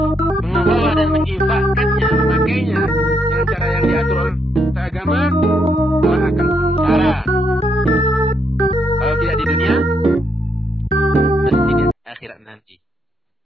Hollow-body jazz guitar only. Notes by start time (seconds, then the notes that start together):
0.66 F3 A3 D#4 G#4
2.11 E3 A#3 D#4
3.83 F3 A#3 D4
4.56 E3 A#3 D#4
5.43 F3 A3 D#4 G#4
6.03 F3 A3 D#4 G#4
6.88 D#3 A3 C4
7.85 E3 A#3 D#4
9.69 E3 A#3 D4 G4
10.04 G3 C#4 F4
11.14 D3 A3 C4 F4
11.51 D3 A3 C4 F4